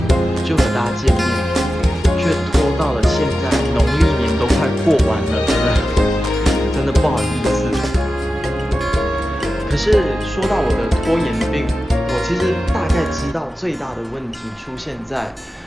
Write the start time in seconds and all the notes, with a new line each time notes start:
Already playing: G4
0.09 F2 F3 G#3 C4 F4 G#4 C5, kick, ride, tambourine
0.37 clap, ride, tambourine
0.58 G#2 G#3 C4 F4 C5, kick, snare, clap, ride, tambourine
0.86 C5, ride, tambourine
1.07 F2 G#3 C4 F4 G#4 C5 G5, kick, ride, tambourine
1.35 ride, tambourine
1.56 D#2 G#3 C4 F4 G5, snare, clap, ride, tambourine
1.83 E2 A#4, kick, snare, ride, tambourine
1.94 snare
2.04 F2 F3 G#3 C#4 F4 G4 G#4 C#5, kick, ride, tambourine
2.11 G#4
2.32 clap, ride, tambourine
2.54 C#2 G#3 C#4 F4 G#4 A#4, kick, snare, clap, ride, tambourine
2.81 ride, tambourine
3.03 D#2 G#3 C#4 F4 A#4 D#5, kick, ride, tambourine
3.30 F2, ride, tambourine
3.52 C#2 G#3 C#4 F4 G#4, snare, clap, ride, tambourine
3.79 G#4, kick, snare, ride, tambourine
3.91 snare
4.00 D#2 D#3 G3 A#3 C#4 D#4 F4 G4 A#4, kick, ride, tambourine
4.08 G4
4.28 clap, ride, tambourine
4.49 G2 G3 C#4 D#4 F4, kick, snare, clap, ride, tambourine
4.77 C#5, ride, tambourine
4.99 F2 G3 C#4 D#4 G4 A#4 C#5, kick, ride, tambourine
5.26 D#2 G4 A#4 D#5, ride, tambourine
5.47 A#1 G3 C#4 D#4 F4, snare, clap, ride, tambourine
5.75 D#4 G#4 C5, kick, ride, tambourine
5.87 snare
5.96 G#1 G#2 D#3 G#3 A#3 C4 D#4 G#4 C5, kick, ride, tambourine
6.03 C4
6.24 D#4 A#4, clap, ride, tambourine
6.46 C2 G#3 C4 D#4 F4, kick, snare, clap, ride, tambourine
6.74 C4 D#4 G#4, ride, tambourine
6.95 D#2 G#3 C4 D#4 C5, kick, ride, tambourine
7.24 ride, tambourine
7.44 B1 G#3 C4 D#4 C5, snare, clap, tambourine
7.73 C2 G4, snare, tambourine
7.84 snare
7.93 C#2 C#3 D#3 F3 G#3 C#4 F4 G#4 C#5, kick, closed hi-hat
8.01 F3
8.22 closed hi-hat
8.44 C2 G#3 C#4 F4 C5, cross-stick, closed hi-hat
8.71 G#3 C#4 F4 C5 C#5, kick, closed hi-hat
8.93 C#2 C#3 E3 G#3 A#3 C#4 E4 G4 A#4 C#5, kick, closed hi-hat
8.99 G#4
9.22 closed hi-hat
9.42 F#1 G#3 C#4 E4 A#4 C5, cross-stick, closed hi-hat
9.70 G1 A#4, kick, cross-stick, closed hi-hat
9.82 cross-stick
9.92 G#1 G#2 D#3 G#3 C4 D#4 G#4 C5, kick, closed hi-hat
10.21 closed hi-hat
10.41 G1 G#3 C4 D#4 G#4 C5, cross-stick, closed hi-hat
10.68 G#3 C4 D#4 C5, kick, closed hi-hat
10.91 F1 F3 A3 C4 D#4 F4 G#4 A4 C5, kick, closed hi-hat
10.98 A4
11.20 A1, closed hi-hat
11.40 C2 A3 D#4 F4 C5, cross-stick, closed hi-hat
11.67 A4, kick, closed hi-hat
11.85 A4 A#4
11.90 A#1 A#2 F3 A#3 C#4 F4 A#4 C#5, kick, closed hi-hat
12.18 closed hi-hat
12.39 F2 A#3 C#4 F4 C5 C#5, cross-stick, closed hi-hat
12.67 A#3 C#4 F4 C#5, kick, closed hi-hat
12.84 C5
12.89 D#2 D#3 G3 A#3 C#4 D#4 G4 A#4 C#5, kick, closed hi-hat
13.18 C#2, closed hi-hat